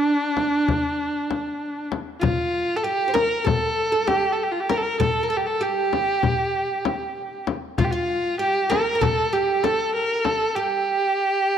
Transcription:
0.00 1.87 D4 medium
0.00 1.90 D4 medium
0.37 frame drum medium
0.68 frame drum medium
1.31 frame drum medium
1.92 frame drum medium
2.21 2.78 F4 medium
2.21 darbuka dum medium
2.21 frame drum medium
2.54 darbuka ka soft
2.76 2.84 A4 medium
2.76 2.85 A4 medium
2.84 3.17 G4 medium
2.84 3.07 G4 medium
3.08 3.13 C5 medium
3.14 3.44 A#4 medium
3.14 3.47 A#4 medium
3.14 darbuka tek medium
3.14 frame drum medium
3.45 3.91 A4 medium
3.45 4.09 A4 medium
3.45 darbuka dum medium
3.45 frame drum medium
3.92 4.07 A4 medium
4.07 4.31 G4 medium
4.07 4.34 G4 medium
4.07 darbuka tek medium
4.07 frame drum medium
4.32 4.45 A4 medium
4.43 4.53 G4 medium
4.52 4.62 F4 medium
4.60 4.72 G4 medium
4.69 4.99 A#4 medium
4.69 4.79 A#4 medium
4.69 darbuka tek medium
4.69 frame drum medium
4.77 4.84 A4 medium
4.83 5.00 A#4 medium
5.00 5.23 A4 medium
5.00 5.29 A4 medium
5.00 darbuka dum loud
5.00 frame drum medium
5.23 5.30 A#4 medium
5.30 5.38 A4 medium
5.30 5.60 A4 medium
5.37 5.47 G4 medium
5.46 5.64 A4 medium
5.61 7.43 G4 medium
5.61 7.48 G4 medium
5.93 darbuka tek medium
5.93 frame drum medium
6.23 frame drum medium
6.23 darbuka dum medium
6.85 darbuka tek medium
6.85 frame drum medium
7.47 darbuka tek medium
7.47 frame drum medium
7.78 7.86 F4 medium
7.78 7.91 F4 medium
7.78 darbuka dum medium
7.78 frame drum medium
7.84 7.92 G4 medium
7.91 8.39 F4 medium
8.39 8.69 G4 medium
8.39 8.71 G4 medium
8.70 8.94 A#4 medium
8.70 9.03 A#4 medium
8.70 darbuka tek medium
8.70 frame drum medium
8.95 9.01 A#4 medium
9.01 9.32 A4 medium
9.01 9.35 A4 medium
9.01 darbuka dum medium
9.01 frame drum medium
9.33 9.64 G4 medium
9.33 9.66 G4 medium
9.63 10.56 A4 medium
9.63 9.94 A4 medium
9.63 darbuka tek medium
9.63 frame drum medium
9.95 10.26 A#4 medium
10.25 10.57 A4 medium
10.25 frame drum medium
10.56 11.57 G4 medium

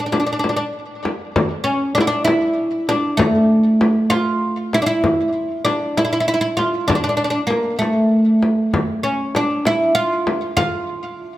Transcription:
0.06 0.11 D4 soft
0.12 0.19 D4 soft
0.12 frame drum medium
0.20 0.25 D4 soft
0.27 0.31 D4 medium
0.33 0.38 D4 soft
0.39 0.47 D4 medium
0.44 frame drum medium
0.49 0.55 D4 soft
0.56 0.63 D4 medium
1.05 frame drum medium
1.36 frame drum medium
1.64 1.94 C#4 medium
1.95 2.00 D4 medium
1.95 frame drum medium
2.01 2.07 E4 medium
2.07 2.24 D4 medium
2.25 2.88 E4 medium
2.25 frame drum medium
2.89 3.21 D4 medium
2.89 frame drum medium
3.17 4.14 A3 medium
3.17 frame drum medium
3.81 frame drum medium
4.10 4.74 F4 medium
4.10 frame drum medium
4.73 4.81 E4 medium
4.73 frame drum medium
4.82 4.86 D4 medium
4.86 5.64 E4 medium
5.04 frame drum medium
5.65 5.97 D4 medium
5.65 frame drum medium
5.97 6.03 E4 medium
5.97 frame drum medium
6.05 6.11 E4 medium
6.13 6.19 E4 medium
6.20 6.27 E4 medium
6.28 6.33 E4 medium
6.34 6.40 E4 medium
6.41 6.49 E4 medium
6.57 6.87 F4 medium
6.57 frame drum soft
6.88 6.94 D4 medium
6.88 frame drum medium
6.95 7.03 D4 medium
7.04 7.08 D4 medium
7.09 7.16 D4 medium
7.17 7.23 D4 medium
7.24 7.29 D4 medium
7.30 7.40 D4 medium
7.47 7.78 A#3 medium
7.47 frame drum soft
7.79 8.45 A3 medium
7.79 frame drum soft
8.43 frame drum soft
8.74 frame drum medium
9.03 9.35 C#4 medium
9.35 9.66 D4 medium
9.35 frame drum medium
9.65 9.94 E4 medium
9.65 frame drum medium
9.95 10.53 F4 loud
10.27 frame drum medium
10.57 11.37 F4 medium
10.57 frame drum medium

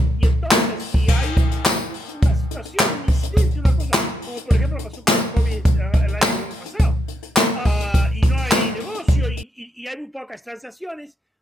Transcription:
0.23 kick medium
0.23 closed hi-hat medium
0.50 snare loud
0.50 clap medium
0.50 closed hi-hat loud
0.50 tambourine medium
0.80 open hi-hat medium
0.94 kick medium
1.08 kick loud
1.08 crash medium
1.22 closed hi-hat soft
1.37 kick loud
1.37 closed hi-hat medium
1.51 closed hi-hat medium
1.65 snare loud
1.65 clap medium
1.65 closed hi-hat medium
1.65 tambourine medium
1.94 open hi-hat medium
2.09 closed hi-hat soft
2.22 kick loud
2.22 closed hi-hat medium
2.51 closed hi-hat medium
2.65 closed hi-hat medium
2.80 snare loud
2.80 clap medium
2.80 closed hi-hat medium
2.80 tambourine medium
3.08 kick medium
3.08 open hi-hat medium
3.23 closed hi-hat medium
3.37 kick loud
3.37 closed hi-hat loud
3.51 closed hi-hat soft
3.65 kick loud
3.65 closed hi-hat medium
3.79 closed hi-hat medium
3.93 snare loud
3.93 clap loud
3.93 closed hi-hat medium
3.93 tambourine medium
4.08 closed hi-hat soft
4.22 open hi-hat medium
4.37 closed hi-hat soft
4.50 kick loud
4.50 closed hi-hat medium
4.65 closed hi-hat soft
4.79 closed hi-hat medium
4.93 closed hi-hat medium
5.08 snare loud
5.08 clap medium
5.08 closed hi-hat medium
5.08 tambourine medium
5.36 kick medium
5.36 open hi-hat medium
5.51 closed hi-hat medium
5.65 kick loud
5.65 closed hi-hat loud
5.94 kick medium
5.94 closed hi-hat medium
6.08 closed hi-hat medium
6.22 snare loud
6.22 clap loud
6.22 closed hi-hat medium
6.22 tambourine medium
6.36 closed hi-hat soft
6.50 open hi-hat medium
6.66 closed hi-hat soft
6.79 kick loud
6.79 closed hi-hat medium
7.08 closed hi-hat medium
7.23 closed hi-hat soft
7.36 snare loud
7.36 clap medium
7.36 closed hi-hat loud
7.36 tambourine medium
7.65 kick medium
7.65 open hi-hat medium
7.81 closed hi-hat medium
7.94 kick loud
7.94 closed hi-hat loud
8.23 kick loud
8.23 closed hi-hat medium
8.37 closed hi-hat medium
8.51 snare loud
8.51 clap medium
8.51 closed hi-hat medium
8.51 tambourine medium
8.66 closed hi-hat soft
8.80 open hi-hat medium
8.95 closed hi-hat soft
9.08 kick loud
9.08 closed hi-hat medium
9.23 closed hi-hat soft
9.37 closed hi-hat medium

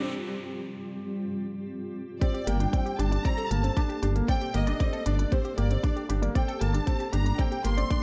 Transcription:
0.00 2.17 G3 medium
0.00 2.17 C4 medium
0.00 0.11 C4 medium
0.00 2.17 F4 medium
0.00 2.17 G4 medium
0.00 riser medium
2.21 8.02 A#3 medium
2.21 2.39 C4 medium
2.21 2.29 G4 medium
2.21 8.02 G4 medium
2.21 8.02 A4 medium
2.21 2.46 D5 medium
2.21 kick loud
2.21 closed hi-hat soft
2.34 2.39 G4 medium
2.34 closed hi-hat soft
2.47 2.67 G1 loud
2.47 2.56 A#3 medium
2.47 2.59 G4 medium
2.47 2.99 G5 medium
2.47 closed hi-hat medium
2.60 2.69 D4 medium
2.60 closed hi-hat soft
2.73 2.91 C4 medium
2.73 2.81 D5 medium
2.73 kick loud
2.73 closed hi-hat soft
2.86 2.98 G4 medium
2.86 closed hi-hat soft
2.99 3.18 G1 medium
2.99 3.08 D4 medium
2.99 3.07 G4 medium
2.99 3.25 A5 loud
2.99 closed hi-hat medium
3.12 3.21 D4 medium
3.12 3.20 D5 medium
3.12 closed hi-hat soft
3.24 3.43 C4 medium
3.24 3.33 D5 loud
3.24 3.51 A#5 loud
3.24 kick loud
3.24 closed hi-hat soft
3.38 3.46 A4 loud
3.38 closed hi-hat soft
3.50 3.70 G1 medium
3.50 3.60 A#3 medium
3.50 4.02 A5 loud
3.50 closed hi-hat medium
3.63 3.73 C4 medium
3.63 closed hi-hat soft
3.77 3.95 D4 medium
3.77 3.85 G4 medium
3.77 kick loud
3.77 closed hi-hat soft
3.89 3.94 G4 medium
3.89 closed hi-hat soft
4.02 4.22 G1 medium
4.02 4.11 D4 medium
4.02 4.14 G4 medium
4.02 closed hi-hat medium
4.16 4.25 A#3 medium
4.16 closed hi-hat soft
4.28 4.46 C4 medium
4.28 4.36 D5 medium
4.28 4.53 G5 loud
4.28 kick loud
4.28 closed hi-hat soft
4.41 4.53 G4 medium
4.41 closed hi-hat soft
4.54 4.74 G1 medium
4.54 4.63 A#3 medium
4.54 4.62 G4 medium
4.54 5.06 D#5 loud
4.54 closed hi-hat medium
4.67 4.76 D4 medium
4.67 4.75 D5 medium
4.67 closed hi-hat soft
4.80 4.98 C4 medium
4.80 4.88 D5 loud
4.80 kick loud
4.80 closed hi-hat soft
4.93 5.01 A4 loud
4.93 closed hi-hat soft
5.06 5.25 G1 medium
5.06 5.15 D4 medium
5.06 5.32 D5 medium
5.06 closed hi-hat medium
5.19 5.28 D4 medium
5.19 closed hi-hat soft
5.32 5.50 C4 medium
5.32 5.40 G4 medium
5.32 5.58 C5 loud
5.32 kick loud
5.32 closed hi-hat soft
5.45 5.50 G4 medium
5.45 closed hi-hat soft
5.57 5.77 G1 loud
5.57 5.66 A#3 medium
5.57 5.70 G4 medium
5.57 6.05 D5 medium
5.57 closed hi-hat medium
5.70 5.79 C4 medium
5.70 closed hi-hat soft
5.83 6.01 D4 medium
5.83 5.92 D5 medium
5.83 kick loud
5.83 closed hi-hat soft
5.96 6.08 G4 medium
5.96 closed hi-hat soft
6.09 6.29 G1 loud
6.09 6.18 D4 medium
6.09 6.17 G4 medium
6.09 closed hi-hat medium
6.22 6.31 A#3 medium
6.22 6.30 D5 medium
6.22 closed hi-hat soft
6.35 6.53 C4 medium
6.35 6.43 D5 loud
6.35 6.59 G5 loud
6.35 kick loud
6.35 closed hi-hat soft
6.48 6.56 A4 loud
6.48 closed hi-hat soft
6.61 6.81 G1 loud
6.61 6.70 A#3 medium
6.61 7.13 A5 medium
6.61 closed hi-hat medium
6.74 6.83 D4 medium
6.74 closed hi-hat soft
6.86 7.04 C4 medium
6.86 6.95 G4 medium
6.86 kick loud
6.86 closed hi-hat soft
7.00 7.05 G4 medium
7.00 closed hi-hat soft
7.13 7.32 G1 medium
7.13 7.22 D4 medium
7.13 7.25 G4 medium
7.13 7.37 A#5 medium
7.13 closed hi-hat medium
7.26 7.35 D4 medium
7.26 closed hi-hat soft
7.38 7.56 C4 medium
7.38 7.46 D5 medium
7.38 7.65 G5 loud
7.38 kick loud
7.38 closed hi-hat soft
7.51 7.63 G4 medium
7.51 closed hi-hat soft
7.64 7.84 G1 medium
7.64 7.73 A#3 medium
7.64 7.72 G4 medium
7.64 8.02 C6 loud
7.64 closed hi-hat medium
7.77 7.86 C4 medium
7.77 7.85 D5 medium
7.77 closed hi-hat soft
7.90 8.02 D4 medium
7.90 7.98 D5 loud
7.90 kick loud
7.90 closed hi-hat soft

